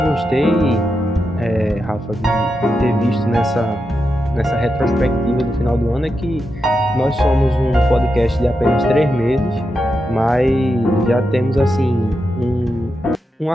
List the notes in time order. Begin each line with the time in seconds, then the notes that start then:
Already playing: A4 C5 F5
0.05 F2
0.43 F#3 A3 C4 D#4
0.60 F#2
1.15 F2
1.70 C3
2.24 A#2 C#5 F5 A#5
2.62 G#3 A#3 C#4 F4
2.80 G#2
3.34 F2 C#5 F5 G#5
3.90 C#2
4.44 D#2 A#4 C#5 F5
4.81 G3 A#3 C#4 F4
4.99 A#1
5.54 C#2
6.08 A#1
6.64 G#1 D#5 F#5 A#5
7.18 C#2 C5 D#5 G#5
7.73 C2 A#4 C5 F5
8.28 D#2
8.64 G#3 C4 C#4 F4 F5
8.83 A#2 G#4 D#5
9.38 G#2
9.56 F2
9.75 C#2 A#4 C#5 G5
9.93 D#2
10.47 G2
10.85 G#2 F#3 A#3 C4 F4
11.03 G#2 A#4
11.57 F#2 G#4
12.12 F2
12.50 muted upright bass stroke
12.67 D#2
13.04 F3 A#3 B3 D#4, muted upright bass stroke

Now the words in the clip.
gostei, é, Rafa, de, de ter visto nessa, nessa retrospectiva do final do ano é que nós somos um podcast de apenas três meses, mas já temos assim um, uma